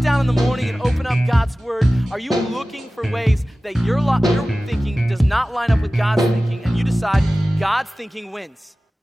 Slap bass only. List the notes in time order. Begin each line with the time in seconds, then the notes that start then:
Already playing: B1
0.61 G#2
0.85 D#2
1.10 B2
1.82 B1
3.03 G#2
3.75 A#1
4.48 G#2
4.72 C#2
4.96 A#2
5.69 D#2
5.93 A#2
6.65 A#1
7.14 G#1